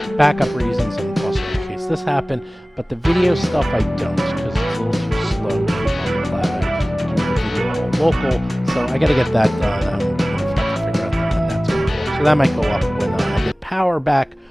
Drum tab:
CC |--------|x-------|x-------|--------|
HH |xxxxxxxx|--------|-xxxxxxx|xxxxxxxx|
TB |--x---x-|--------|--x---x-|--x---x-|
SD |--o---o-|--------|--o---o-|--o---o-|
BD |---oo--o|o-------|o--oo---|o--oo--o|

CC |--------|--------|--------|--------|
HH |xxxxxxxx|xxxxxxxx|xxxxxxxx|xxxxxxxx|
TB |--x---x-|--x---x-|--x---x-|--x---x-|
SD |--o---o-|--o---o-|--o---o-|--o---o-|
BD |---oo--o|---oo---|o--oo---|o--oo--o|

CC |--------|
HH |xxxxxxxx|
TB |--x---x-|
SD |--o---o-|
BD |---oo--o|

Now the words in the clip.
backup reasons and also in case this happened. But the video stuff I don't because it's a little too slow to keep on the cloud. I do the video all local, so I got to get that done. I'm gonna have to figure out then when that's gonna go up. So that might go up when uh, I get power back,